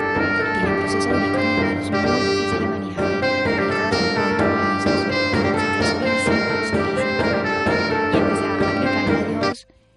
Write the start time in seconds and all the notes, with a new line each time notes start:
Already playing: G2 G3 A4
0.15 A#3 A#4, frame drum
0.19 A#4
0.39 A3 A4, frame drum
0.62 G3 G4, frame drum
0.87 A3
1.10 G3 G4, frame drum
1.34 C4 C5, frame drum
1.57 A#3 A#4, frame drum
1.62 A#4
1.92 G3 G4
2.03 G3 G4, frame drum
2.52 frame drum
2.75 frame drum
2.97 G2 G3 G4, riq, frame drum
3.22 C4 C5, frame drum
3.45 A#3 A#4, riq, frame drum
3.57 G3 G4
3.69 A3 A4, riq
3.91 A#3 A#4, riq, frame drum
4.16 A3 A4, frame drum
4.33 A4
4.38 G3 G4, riq, frame drum
4.63 riq
4.85 G3 G4, riq, frame drum
5.07 C4 C5, frame drum
5.32 A#3 A#4, riq, frame drum
5.43 G3 G4
5.54 A3 A4
5.58 riq
5.79 A#3 A#4, riq, frame drum
6.02 C4 C5
6.26 A#3 A#4, riq, frame drum
6.49 A3 A4, frame drum
6.71 G2 G3 G4, riq, frame drum
6.76 G4
6.96 C4 C5, frame drum
7.19 A#3 A#4, riq, frame drum
7.23 A#4
7.31 G3 G4
7.44 A4
7.66 A#3 A#4, riq, frame drum
7.90 A3 A4, frame drum
8.13 G3 G4, riq, frame drum
8.37 A4, riq
8.60 G3 G4, riq, frame drum
8.82 C4 C5, frame drum
9.06 A#3 A#4, riq, frame drum
9.29 riq
9.41 G3 G4